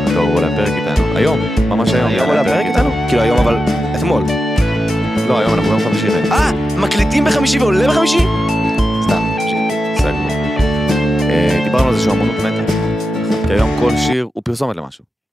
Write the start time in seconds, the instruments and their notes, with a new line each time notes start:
Already playing: picked electric bass D2, overdriven electric guitar D3 A3 D4 F#4
0.06 steel-string acoustic guitar D3 A3 D4 F#4 A4, lead electric guitar B4, snare, closed hi-hat
0.21 steel-string acoustic guitar D4 F#4 A4
0.37 lead electric guitar C#5, closed hi-hat
0.51 steel-string acoustic guitar D4 F#4 A4
0.65 steel-string acoustic guitar A3 D4 F#4 A4, lead electric guitar B4, closed hi-hat
0.96 picked electric bass A1, steel-string acoustic guitar A2 E3 A3 C#4 E4 A4, lead electric guitar A4, kick, closed hi-hat
1.12 steel-string acoustic guitar A3 C#4 E4 A4
1.27 closed hi-hat
1.40 steel-string acoustic guitar A3 C#4 E4 A4
1.57 picked electric bass A2, steel-string acoustic guitar A3 C#4 E4 A4, kick, closed hi-hat
1.87 picked electric bass A1, steel-string acoustic guitar A2 E3 A3 C#4 E4 A4, lead electric guitar C#5, snare, closed hi-hat
2.02 steel-string acoustic guitar A3 C#4 E4 A4
2.18 lead electric guitar E5, closed hi-hat
2.32 steel-string acoustic guitar A3 C#4 E4 A4
2.45 steel-string acoustic guitar A3 C#4 E4 A4, lead electric guitar F#5, closed hi-hat
2.76 picked electric bass D2, steel-string acoustic guitar D3 A3 D4 F#4 A4, kick, closed hi-hat
2.90 steel-string acoustic guitar D4 F#4 A4
3.08 closed hi-hat
3.21 steel-string acoustic guitar D4 F#4 A4
3.36 picked electric bass D2, steel-string acoustic guitar A3 D4 F#4 A4, kick, closed hi-hat
3.66 steel-string acoustic guitar D3 A3 D4 F#4 A4, snare, closed hi-hat
3.83 steel-string acoustic guitar D4 F#4 A4
3.97 closed hi-hat
4.11 steel-string acoustic guitar D4 F#4 A4
4.25 steel-string acoustic guitar A3 D4 F#4 A4, closed hi-hat
4.30 lead electric guitar D5
4.56 picked electric bass A1, steel-string acoustic guitar A2 E3 A3 C#4 E4 A4, kick, closed hi-hat
4.62 lead electric guitar B4
4.72 steel-string acoustic guitar A3 C#4 E4 A4
4.88 lead electric guitar A4, closed hi-hat
5.02 steel-string acoustic guitar A3 C#4 E4 A4
5.15 picked electric bass A2, steel-string acoustic guitar A3 C#4 E4 A4, closed hi-hat
5.45 picked electric bass A1, steel-string acoustic guitar A2 E3 A3 C#4 E4 A4, snare
5.61 steel-string acoustic guitar A3 C#4 E4 A4, snare
5.78 snare
5.92 steel-string acoustic guitar A3 C#4 E4 A4, snare
6.08 steel-string acoustic guitar A3 C#4 E4 A4, snare
6.24 snare
6.37 picked electric bass D2, steel-string acoustic guitar D3 A3 D4 F#4 A4, kick, closed hi-hat, shaker
6.55 steel-string acoustic guitar D4 F#4 A4
6.70 closed hi-hat
6.83 steel-string acoustic guitar D4 F#4 A4
6.97 picked electric bass D2, steel-string acoustic guitar A3 D4 F#4 A4, kick, closed hi-hat
7.14 shaker
7.27 steel-string acoustic guitar D3 A3 D4 F#4 A4, snare, closed hi-hat, shaker
7.43 steel-string acoustic guitar D4 F#4 A4
7.59 closed hi-hat
7.75 steel-string acoustic guitar D4 F#4 A4
7.88 steel-string acoustic guitar A3 D4 F#4 A4, lead electric guitar C6, closed hi-hat
8.03 shaker
8.18 picked electric bass A1, steel-string acoustic guitar A2 E3 A3 C#4 E4 A4, kick, closed hi-hat, shaker
8.33 steel-string acoustic guitar A3 C#4 E4 A4
8.49 lead electric guitar A5, closed hi-hat
8.63 steel-string acoustic guitar A3 C#4 E4 A4
8.78 picked electric bass A2, steel-string acoustic guitar A3 C#4 E4 A4, lead electric guitar C6, kick, closed hi-hat
8.94 shaker
9.06 picked electric bass A1, steel-string acoustic guitar A2 E3 A3 C#4 E4, lead electric guitar A5, snare, closed hi-hat, shaker
9.11 steel-string acoustic guitar A4
9.23 steel-string acoustic guitar A3 C#4 E4 A4
9.38 lead electric guitar G5, closed hi-hat
9.55 steel-string acoustic guitar A3 C#4 E4 A4
9.69 steel-string acoustic guitar A3 C#4 E4 A4, lead electric guitar E5, closed hi-hat
9.84 shaker
9.97 picked electric bass D2, steel-string acoustic guitar D3 A3 D4 F#4, lead electric guitar A5, kick, closed hi-hat, shaker
10.01 steel-string acoustic guitar A4
10.14 steel-string acoustic guitar D4 F#4 A4
10.29 lead electric guitar E5, closed hi-hat
10.44 steel-string acoustic guitar D4 F#4 A4
10.57 picked electric bass D2, steel-string acoustic guitar A3, lead electric guitar D5, kick, closed hi-hat
10.61 steel-string acoustic guitar D4 F#4 A4
10.73 shaker
10.88 steel-string acoustic guitar D3 A3 D4 F#4 A4, lead electric guitar C5, snare, closed hi-hat, shaker
11.04 steel-string acoustic guitar D4 F#4 A4
11.19 lead electric guitar D5, closed hi-hat
11.33 steel-string acoustic guitar D4 F#4 A4
11.47 steel-string acoustic guitar A3 D4 F#4 A4, lead electric guitar C5, closed hi-hat
11.64 shaker
11.78 picked electric bass A1, steel-string acoustic guitar A2 E3 A3 C#4 E4 A4, lead electric guitar A4, kick, closed hi-hat, shaker
11.92 steel-string acoustic guitar A3 C#4 E4 A4
12.10 lead electric guitar A4, closed hi-hat
12.21 steel-string acoustic guitar A3 C#4 E4 A4, shaker
12.36 picked electric bass A2, steel-string acoustic guitar A3 C#4 E4 A4, closed hi-hat, shaker
12.67 picked electric bass A1, steel-string acoustic guitar A2 E3 A3 C#4 E4 A4, snare, closed hi-hat, shaker
12.82 steel-string acoustic guitar A3 C#4 E4 A4, shaker
12.98 closed hi-hat, shaker
13.14 steel-string acoustic guitar A3 C#4 E4 A4, shaker
13.28 steel-string acoustic guitar A3 C#4 E4 A4, snare, shaker
13.44 floor tom
13.57 picked electric bass D2, steel-string acoustic guitar D3 A3 D4 F#4 A4, kick, crash
13.75 steel-string acoustic guitar D4 F#4 A4
13.89 lead electric guitar F#5, closed hi-hat
14.04 steel-string acoustic guitar D4 F#4 A4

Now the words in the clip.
בקרוב עולה הפרק איתנו. היום, ממש היום. היום עולה הפרק איתנו? כאילו היום כן. אבל אתמול. לא, היום אנחנו ביום חמישי חיים שלנו. אה, מקליטים בחמישי ועולה בחמישי? סתם, תמשיך. סגור. אה, דיברנו על זה שהאמנות מתה. נכון. כי היום כל שיר הוא פרסומת למשהו.